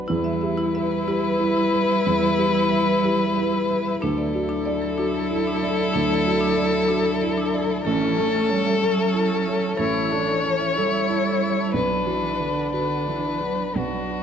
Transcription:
0.00 0.11 B1 medium
0.00 0.12 D4 soft
0.00 0.11 F#4 soft
0.00 0.12 B4 soft
0.00 0.12 D5 soft
0.08 2.02 E2 medium
0.08 3.97 G3 medium
0.08 0.18 E4 medium
0.08 3.98 E4 medium
0.08 3.98 B4 medium
0.24 0.35 E5 medium
0.41 0.95 G4 medium
0.41 0.51 E5 medium
0.57 0.68 E4 medium
0.75 1.28 B4 medium
0.75 0.85 E5 medium
0.91 1.01 B4 medium
1.08 1.18 E4 medium
1.08 1.60 G4 medium
1.24 1.34 B4 medium
1.40 1.93 E4 medium
1.40 1.51 E5 medium
1.57 1.67 E4 medium
1.73 2.25 B4 medium
1.73 1.83 B4 medium
1.89 1.99 E5 medium
2.06 3.97 E2 medium
2.06 2.16 E4 medium
2.23 2.33 E5 medium
2.38 2.91 G4 medium
2.38 2.48 E5 medium
2.55 2.65 E4 medium
2.71 3.23 B4 medium
2.71 2.81 E5 medium
2.87 2.97 B4 medium
3.03 3.13 E4 medium
3.03 3.56 G4 medium
3.19 3.29 B4 medium
3.36 3.89 E4 medium
3.36 3.46 E5 medium
3.52 3.62 E4 medium
3.69 3.78 B4 medium
3.69 4.02 B4 medium
3.86 3.95 E5 medium
4.02 5.90 D2 medium
4.02 7.81 F#3 medium
4.02 4.11 D4 medium
4.02 7.81 E4 medium
4.02 7.82 A4 medium
4.18 4.27 D5 medium
4.33 4.85 F#4 medium
4.33 4.43 D5 medium
4.49 4.59 D4 medium
4.65 4.75 D5 medium
4.65 5.17 D5 medium
4.82 4.91 A4 medium
4.98 5.07 D4 medium
4.98 5.50 F#4 medium
5.14 5.24 A4 medium
5.30 5.81 E4 soft
5.30 5.40 D5 medium
5.47 5.56 D4 medium
5.62 5.72 A4 medium
5.62 6.13 D5 medium
5.78 5.88 D5 medium
5.93 7.81 D2 medium
5.93 6.03 D4 medium
6.10 6.20 D5 medium
6.25 6.77 F#4 medium
6.25 6.35 D5 medium
6.41 6.50 D4 medium
6.57 6.66 D5 medium
6.57 7.08 D5 medium
6.74 6.83 A4 medium
6.88 6.98 D4 medium
6.88 7.40 F#4 medium
7.05 7.14 A4 medium
7.21 7.73 E4 medium
7.21 7.31 D5 medium
7.37 7.47 D4 medium
7.53 7.63 A4 medium
7.53 7.85 D5 medium
7.70 7.79 D5 medium
7.84 9.75 A1 medium
7.84 8.19 E3 medium
7.84 8.78 C#4 medium
7.84 7.94 A4 medium
7.84 9.75 A4 medium
8.01 8.11 A5 medium
8.17 8.51 A3 medium
8.17 8.69 A4 medium
8.17 8.26 A5 medium
8.33 8.42 A4 medium
8.49 8.83 G3 medium
8.49 9.01 C#5 medium
8.49 8.59 A5 medium
8.65 8.75 E5 medium
8.82 9.78 F#3 medium
8.82 9.77 C#4 medium
8.82 8.91 A4 medium
8.82 9.33 A4 medium
8.99 9.08 E5 medium
9.14 9.66 E4 medium
9.14 9.24 A5 medium
9.30 9.40 A4 medium
9.46 9.99 C#5 medium
9.46 9.56 E5 medium
9.62 9.72 A5 medium
9.77 11.70 A1 medium
9.77 10.79 E3 medium
9.77 10.13 E4 medium
9.77 9.87 A4 medium
9.77 11.71 C#5 medium
9.94 10.04 A5 medium
10.10 10.46 D4 medium
10.10 10.63 A4 medium
10.10 10.20 A5 medium
10.27 10.37 A4 medium
10.45 10.78 C#4 medium
10.45 10.97 C#5 soft
10.45 10.54 A5 medium
10.60 10.70 E5 soft
10.76 11.76 G3 medium
10.76 11.76 E4 medium
10.76 11.28 A4 medium
10.76 10.87 A4 medium
10.94 11.03 E5 medium
11.09 11.61 E4 soft
11.09 11.19 A5 medium
11.27 11.36 A4 medium
11.41 11.74 C#5 soft
11.41 11.53 E5 soft
11.60 11.69 A5 medium
11.74 13.71 B1 medium
11.74 12.08 F#3 medium
11.74 13.75 D4 medium
11.74 12.72 B4 soft
11.74 11.86 B4 medium
11.94 12.02 B5 medium
12.06 12.41 E3 soft
12.06 12.59 F#4 soft
12.06 12.18 B5 soft
12.26 12.35 B4 medium
12.40 12.73 D3 soft
12.40 12.93 B4 soft
12.40 12.51 B5 soft
12.59 12.68 F#5 soft
12.73 13.09 D3 soft
12.73 13.27 F#4 soft
12.73 13.78 B4 soft
12.73 12.84 B4 soft
12.91 13.01 F#5 soft
13.06 13.43 E3 soft
13.06 13.61 D4 soft
13.06 13.18 B5 soft
13.25 13.35 B4 soft
13.41 13.74 F#3 soft
13.41 13.96 B4 soft
13.41 13.52 F#5 soft
13.59 13.69 B5 soft
13.75 14.23 B1 soft
13.75 14.23 F#3 soft
13.75 14.23 D4 soft
13.75 14.23 F#4 soft
13.75 13.86 B4 medium
13.93 14.03 B5 soft
14.11 14.23 F#4 soft
14.11 14.21 B5 soft

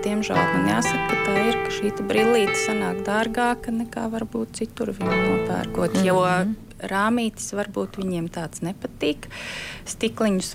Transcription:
0.00 0.84 G4 medium
0.00 1.09 A4 medium
0.34 3.72 E3 soft
0.34 2.62 E4 medium
0.84 1.35 G4 soft
1.09 2.47 A4 soft
1.36 2.17 G4 soft
2.17 4.21 G4 soft
2.47 4.37 A4 soft
5.01 8.61 A2 soft
5.06 8.66 E3 soft
5.10 8.70 A3 soft
5.10 8.68 A4 soft

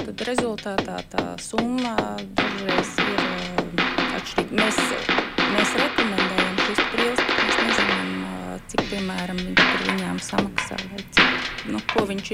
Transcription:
0.18 closed hi-hat soft
0.22 closed hi-hat medium
0.25 closed hi-hat medium
0.38 kick medium
0.38 closed hi-hat medium
0.58 closed hi-hat soft
0.78 kick medium
0.78 closed hi-hat medium
0.98 closed hi-hat soft
1.18 kick loud
1.18 closed hi-hat medium
1.38 closed hi-hat soft
1.58 kick medium
1.58 closed hi-hat medium
1.78 closed hi-hat soft
1.82 closed hi-hat medium
1.85 closed hi-hat medium
1.98 kick medium
1.98 closed hi-hat medium
2.18 closed hi-hat soft
2.38 kick medium
2.38 snare soft
2.38 closed hi-hat medium
2.58 closed hi-hat soft
2.69 snare soft
2.78 kick loud
2.78 closed hi-hat medium
2.98 snare medium
2.98 closed hi-hat soft
3.18 kick loud
3.18 snare medium
3.18 closed hi-hat medium
3.38 closed hi-hat soft
3.42 closed hi-hat medium
3.45 closed hi-hat medium
3.58 kick medium
3.58 closed hi-hat medium
3.78 snare medium
3.78 closed hi-hat soft
3.98 kick loud
3.98 snare medium
3.98 closed hi-hat medium
4.18 closed hi-hat medium
4.38 kick loud
4.38 closed hi-hat medium
4.58 snare medium
4.58 closed hi-hat medium
4.78 kick loud
4.78 snare medium
4.78 closed hi-hat medium
4.98 closed hi-hat soft
5.02 closed hi-hat medium
5.05 closed hi-hat medium
5.09 snare medium
5.18 kick loud
5.18 closed hi-hat medium
5.38 snare medium
5.38 closed hi-hat medium
5.58 kick medium
5.58 snare medium
5.58 closed hi-hat medium
5.78 snare medium
5.78 closed hi-hat medium
5.98 kick loud
5.98 snare medium
5.98 closed hi-hat medium
6.18 snare medium
6.18 closed hi-hat medium
6.38 kick loud
6.38 snare medium
6.38 closed hi-hat medium
6.58 snare medium
6.58 closed hi-hat soft
6.62 closed hi-hat medium
6.65 closed hi-hat medium
6.78 kick loud
6.78 snare medium
6.78 closed hi-hat medium
6.98 snare medium
6.98 closed hi-hat medium
7.18 kick loud
7.18 snare medium
7.18 closed hi-hat medium
7.29 snare medium
7.38 snare medium
7.38 closed hi-hat medium
7.49 snare medium
7.58 kick loud
7.58 snare loud
7.58 closed hi-hat medium
7.69 snare medium
7.78 snare loud
7.78 closed hi-hat medium
7.89 snare medium
8.78 kick loud
8.78 closed hi-hat medium
8.78 crash loud
8.98 closed hi-hat medium
9.18 closed hi-hat medium
9.38 closed hi-hat medium
9.58 snare loud
9.58 clap medium
9.58 closed hi-hat medium
9.69 finger snap soft
9.78 closed hi-hat soft
9.82 closed hi-hat medium
9.85 closed hi-hat medium
9.89 finger snap medium
9.98 closed hi-hat medium
10.18 closed hi-hat medium
10.29 closed hi-hat soft
10.38 kick loud
10.38 closed hi-hat medium
10.58 finger snap medium
10.58 closed hi-hat medium
10.78 closed hi-hat medium
10.98 closed hi-hat medium
11.18 snare loud
11.18 clap medium
11.18 closed hi-hat medium
11.38 closed hi-hat soft
11.42 closed hi-hat medium
11.45 closed hi-hat medium
11.58 closed hi-hat medium
11.78 closed hi-hat medium
11.89 finger snap medium
11.89 closed hi-hat soft
11.98 kick loud
11.98 closed hi-hat medium
12.18 closed hi-hat medium

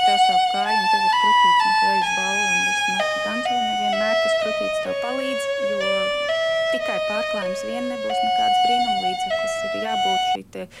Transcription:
0.00 0.67 F#5 medium
0.67 1.11 A5 medium
1.12 1.59 B5 medium
1.60 2.06 A5 medium
2.04 2.96 G#5 medium
2.99 3.46 D#5 medium
3.46 3.93 F#5 medium
3.93 4.39 E5 medium
4.41 4.87 D#5 medium
4.87 5.78 C#5 medium
5.80 6.29 D5 medium
6.29 6.80 E5 medium
6.82 7.40 D#5 medium
7.42 8.09 C#5 medium
8.09 9.29 F#5 medium
9.30 9.86 E5 medium
9.86 10.36 F#5 medium

